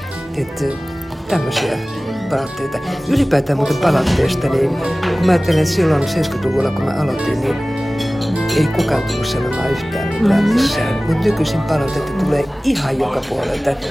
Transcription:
Already playing: cello F#2
0.03 oboe C5
0.09 cello E2, lute E2 B3 E4 G4, trombone E4, oboe B4, tambourine
0.41 oboe A4
0.47 lute B3 E4 G4, trombone E4, oboe G4
0.70 tambourine
1.25 cello A2, lute A2 A3 E4 A4, trombone E4, tambourine
1.30 oboe D5
1.58 oboe B4
1.67 trombone E4, oboe A4
1.86 trombone D4, oboe C#5, tambourine
1.99 oboe D5
2.04 lute A3 C#4 A4
2.08 trombone C#4, oboe E5
2.38 oboe C#5
2.43 cello D3, lute D3 A3 F#4 A4, tambourine
2.47 trombone F#4, oboe C#5
2.83 lute A3 F#4 A4
2.87 trombone F#4, oboe D5
3.06 tambourine
3.63 cello B2, lute B2 D4 F#4 B4, oboe D5, tambourine
3.67 trombone F#4
3.95 oboe C#5
4.05 trombone F#4, oboe B4
4.23 oboe D5, tambourine
4.43 oboe E5
4.74 oboe D5
4.80 cello F#2, lute C#4 F#4 A#4, trombone F#4, oboe C#5
4.84 lute F#2, tambourine
5.13 oboe B4
5.19 lute C#4 F#4 A#4, trombone F#4
5.24 oboe A#4
5.43 tambourine
5.79 oboe C#5
5.99 cello G2, lute G2 B3 E4 B4, trombone E4, oboe E5, tambourine
6.31 oboe C#5
6.41 trombone E4, oboe B4
6.60 oboe D5, tambourine
6.80 trombone E4, oboe E5
7.10 lute D4, oboe D5
7.16 lute A2 E4 A4, cello A2, trombone D4, oboe C#5, tambourine
7.49 oboe B4
7.54 lute C#4 E4 A4, trombone C#4
7.59 oboe A4
7.77 tambourine
8.33 lute A3 E4 A4, trombone E4, oboe C5, tambourine
8.64 oboe B4
8.73 trombone E4, oboe A4
8.94 oboe C5, tambourine
9.12 trombone F#4, oboe D5
9.40 oboe C5
9.48 lute E2 B3 E4 G4, trombone G4, oboe B4
9.53 cello E2, tambourine
9.79 oboe A4
9.90 oboe G4, trombone G4
10.10 oboe A4, tambourine
10.30 oboe B4
10.50 oboe C#5
10.68 cello A2, lute A3 E4 A4, trombone E4, oboe D5, tambourine
10.72 lute A2
11.00 oboe B4
11.09 trombone E4, oboe A4
11.28 trombone D4, oboe C#5, tambourine
11.38 oboe D5
11.45 lute A3 C#4 A4, trombone C#4, oboe E5
11.77 oboe C#5
11.83 lute D3 A3 F#4 A4, cello D3, trombone F#4, oboe C#5
11.88 tambourine
12.23 lute A3 F#4 A4, trombone A4, oboe D5

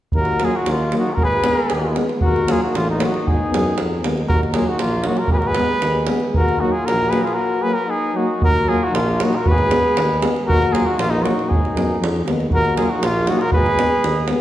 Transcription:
0.12 tuba D#2, trumpet A#4, davul low
0.20 flugelhorn F#4
0.25 davul high
0.40 euphonium F#3 A#3, davul high
0.44 flugelhorn F4, trumpet G#4
0.56 trumpet F#4
0.61 flugelhorn D#4
0.66 tuba D#2, davul high
0.71 flugelhorn A#3, trumpet F4
0.92 euphonium F#3 A#3, davul high
0.97 flugelhorn D#4, trumpet F#4
1.07 flugelhorn F#4, davul high
1.14 trumpet A#4, davul low
1.19 tuba G#1, flugelhorn G#4
1.24 trumpet B4
1.32 davul high
1.44 euphonium G#3 B3, davul high
1.70 tuba D#2, davul high
1.95 euphonium G#3 B3, davul high
2.09 davul high
2.21 tuba D#2, flugelhorn F#4, trumpet A#4, davul low
2.36 davul high
2.48 euphonium F#3 A#3, flugelhorn F4, trumpet G#4, davul high
2.63 flugelhorn D#4, trumpet F#4
2.75 tuba A1, flugelhorn A#3, trumpet F4, davul high
2.90 flugelhorn B3, trumpet D#4
2.99 euphonium F#3 A#3, davul high
3.03 flugelhorn D#4, trumpet F#4
3.14 davul high
3.27 tuba G#1, flugelhorn D#4, trumpet G#4, davul low
3.50 tuba F#2, euphonium G#3 B3, davul high
3.78 tuba F2, davul high
4.02 tuba D#2, euphonium G#3 B3, davul high
4.17 davul high
4.28 tuba D#2, flugelhorn F#4, trumpet A#4, davul low
4.43 davul high
4.54 euphonium F#3 A#3, flugelhorn F4, trumpet G#4, davul high
4.66 flugelhorn D#4, trumpet F#4
4.79 tuba A#1, flugelhorn A#3, trumpet F4, davul high
5.04 euphonium F#3 A#3, flugelhorn D#4, trumpet F#4, davul high
5.15 flugelhorn F#4, trumpet A#4, davul high
5.28 tuba G#1, flugelhorn G#4, davul low
5.32 trumpet B4
5.38 flugelhorn F#4, trumpet A#4, davul high
5.47 flugelhorn G#4, trumpet B4
5.55 euphonium B3, davul high
5.59 euphonium G#3
5.82 tuba D#2, davul high
6.07 euphonium G#3 B3, davul high
6.20 davul high
6.34 tuba D#2, flugelhorn F#4, trumpet A#4, davul low
6.49 davul high
6.59 euphonium F#3 A#3, flugelhorn D#4, trumpet F#4
6.72 flugelhorn F4, trumpet G#4
6.85 tuba A#1, flugelhorn F#4, trumpet A#4, davul high
7.09 euphonium F#3 A#3, flugelhorn G#4, trumpet B4, davul high
7.22 flugelhorn F4, trumpet G#4
7.27 davul high
7.34 flugelhorn F#4, trumpet A#4
7.62 euphonium F#3 A#3, flugelhorn G#4, trumpet B4
7.74 flugelhorn F#4, trumpet A#4
7.87 flugelhorn D#4, trumpet G#4
8.14 euphonium F#3 A#3, flugelhorn D#4, trumpet F#4
8.41 tuba D#2, flugelhorn F#4, trumpet A#4, davul low
8.56 davul high
8.65 euphonium F#3, trumpet G#4
8.70 euphonium A#3, flugelhorn F4
8.84 trumpet F#4
8.88 flugelhorn D#4
8.92 tuba A#1, trumpet F4, davul high
9.00 flugelhorn A#3
9.19 euphonium F#3 A#3, flugelhorn D#4, trumpet F#4, davul high
9.33 trumpet A#4, davul high
9.38 flugelhorn F#4
9.45 tuba G#1, trumpet B4, davul low
9.52 flugelhorn G#4
9.58 davul high
9.69 euphonium G#3 B3, davul high
9.97 tuba D#2, davul high
10.21 euphonium G#3 B3, davul high
10.36 davul high
10.46 tuba D#2, flugelhorn F#4, trumpet A#4, davul low
10.62 davul high
10.72 euphonium F#3 A#3, flugelhorn F4, trumpet G#4, davul high
10.86 flugelhorn D#4, trumpet F#4
10.98 tuba A#1, flugelhorn A#3, trumpet F4, davul high
11.10 flugelhorn B3, trumpet D#4
11.22 euphonium F#3 A#3, flugelhorn D#4, trumpet F#4, davul high
11.39 davul high
11.49 tuba G#1, trumpet G#4, davul low
11.53 flugelhorn D#4
11.65 davul high
11.74 tuba F#2, euphonium G#3 B3, davul high
12.01 tuba F2, davul high
12.16 davul high
12.25 tuba D#2, euphonium G#3 B3, davul high
12.40 davul high
12.50 tuba D#2, flugelhorn F#4, trumpet A#4, davul low
12.65 davul high
12.75 euphonium F#3 A#3, flugelhorn F4, trumpet G#4, davul high
12.90 flugelhorn D#4, trumpet F#4
13.00 tuba A#1, trumpet F4, davul high
13.05 flugelhorn A#3
13.27 euphonium F#3 A#3, flugelhorn D#4, trumpet F#4, davul high
13.40 flugelhorn F#4, trumpet A#4, davul high
13.52 tuba G#1, flugelhorn G#4, trumpet B4, davul low
13.66 davul high
13.78 euphonium G#3 B3, davul high
14.03 tuba D#2, davul high
14.28 euphonium G#3 B3, davul high

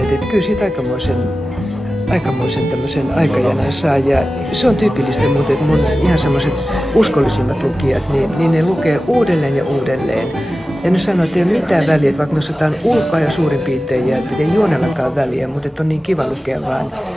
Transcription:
Already playing: steel-string acoustic guitar B3
0.00 upright bass D#2, steel-string acoustic guitar B2 G#4
0.21 steel-string acoustic guitar B4
0.34 steel-string acoustic guitar D#4
0.52 upright bass E2, steel-string acoustic guitar F#3
0.84 steel-string acoustic guitar D#4
1.04 upright bass F#2, steel-string acoustic guitar B2 B3
1.57 upright bass G#2, steel-string acoustic guitar F#3
1.89 steel-string acoustic guitar B4
2.07 steel-string acoustic guitar A2 E4, upright bass A2
2.25 steel-string acoustic guitar G4
2.40 steel-string acoustic guitar C#4 A4
2.56 upright bass E2, steel-string acoustic guitar E3 A4
2.93 steel-string acoustic guitar C#4
3.10 steel-string acoustic guitar E2, upright bass G#2
3.42 steel-string acoustic guitar C#4
3.61 upright bass F#2, steel-string acoustic guitar E3
3.96 steel-string acoustic guitar C#4
4.13 steel-string acoustic guitar E2 B3, upright bass E2
4.48 steel-string acoustic guitar G#4
4.65 upright bass B1, steel-string acoustic guitar E3
4.99 steel-string acoustic guitar B3
5.17 upright bass A1, steel-string acoustic guitar A2 B4
5.35 steel-string acoustic guitar A4
5.49 steel-string acoustic guitar E4
5.54 steel-string acoustic guitar B4
5.68 upright bass C#2, steel-string acoustic guitar A3 B4
5.86 steel-string acoustic guitar A4
6.01 steel-string acoustic guitar E4 B4
6.20 upright bass B1, steel-string acoustic guitar B2 B4
6.71 upright bass A1, steel-string acoustic guitar F#3
7.03 steel-string acoustic guitar D#4, muted upright bass stroke
7.22 upright bass G#1, steel-string acoustic guitar B2
7.55 steel-string acoustic guitar D#4, muted upright bass stroke
7.73 upright bass F#1, steel-string acoustic guitar F#3
8.09 steel-string acoustic guitar B4
8.28 steel-string acoustic guitar E2 G#3 B3 E4
8.59 steel-string acoustic guitar E4
8.77 steel-string acoustic guitar G#3 D4
8.95 steel-string acoustic guitar E4
9.13 steel-string acoustic guitar G4
9.29 steel-string acoustic guitar E2 B4
9.63 steel-string acoustic guitar E4
9.83 steel-string acoustic guitar G#3
9.99 steel-string acoustic guitar G4
10.15 steel-string acoustic guitar E4 A4
10.33 steel-string acoustic guitar A2 G4
10.51 steel-string acoustic guitar E4
10.66 steel-string acoustic guitar C#4 E4
10.87 steel-string acoustic guitar E3
11.37 steel-string acoustic guitar E2 A3
11.68 steel-string acoustic guitar C#4
11.87 steel-string acoustic guitar E3
12.21 steel-string acoustic guitar C#4
12.39 steel-string acoustic guitar E2 E4
12.73 steel-string acoustic guitar E4
12.91 steel-string acoustic guitar G#3 D4
13.11 steel-string acoustic guitar E4
13.26 steel-string acoustic guitar G4
13.42 steel-string acoustic guitar E2 B4
13.96 steel-string acoustic guitar G#3
14.13 steel-string acoustic guitar G4
14.28 steel-string acoustic guitar E4
14.32 steel-string acoustic guitar G4
14.46 steel-string acoustic guitar E2 G4
14.66 steel-string acoustic guitar E4
14.80 steel-string acoustic guitar B3 E4

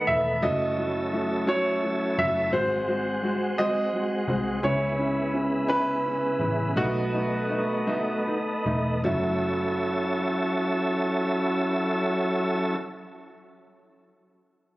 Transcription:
Already playing: tonewheel organ D#3 A3 B3
0.07 picked electric bass E1, upright piano B3 D#4 A4, grand piano E5
0.42 picked electric bass F#1, tonewheel organ F#3 C#4 E4 A4, upright piano A3 E4 F#4, grand piano D#5
0.78 upright piano A3 E4 F#4
1.13 upright piano A3 E4 F#4
1.47 upright piano A3 E4 F#4, grand piano C#5
1.83 upright piano A3 E4 F#4
2.18 picked electric bass F#1, upright piano A3 E4 F#4, grand piano E5
2.52 picked electric bass G#1, upright piano G#3 C4 F#4, tonewheel organ G#3 C4 F#4, grand piano C5
2.88 upright piano G#3 C4 F#4
3.22 upright piano G#3 C4 F#4
3.58 upright piano G#3 C4 F#4, grand piano D#5
3.93 upright piano G#3 C4 F#4
4.28 picked electric bass C2, upright piano G#3 C4 F#4
4.63 picked electric bass C#2, tonewheel organ C#3 B3 E4, upright piano B3 C#4 E4, grand piano C#5
4.98 upright piano B3 C#4 E4
5.33 upright piano B3 C#4 E4
5.68 upright piano B3 C#4 E4, grand piano B4
6.05 upright piano B3 C#4 E4
6.39 picked electric bass A1, upright piano B3 C#4 E4
6.76 picked electric bass B1, upright piano A3 B3 D#4, tonewheel organ A3 D#4, grand piano F#4
7.12 upright piano A3 B3 D#4
7.49 upright piano A3 B3 D#4
7.87 upright piano A3 B3 D#4
8.26 upright piano B3 D#4
8.65 picked electric bass E1, upright piano A3 B3 D#4
9.04 picked electric bass F#1, tonewheel organ F#3 C#4 E4 A4, upright piano F#3 A3 E4

